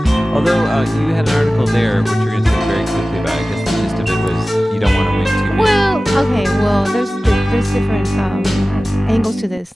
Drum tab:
HH |xxxxxx|xxxxxx|xxxxxx|xxxxxx|
SD |---o--|---o--|---o--|---o--|
BD |o-----|o-----|o-----|o-----|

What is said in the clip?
Although uh, you had an article there, which we're gonna tell you very quickly about. I guess the gist of it was you don't want to win too big. Well, okay. Well, there's di- there's different um, uh, angles to this.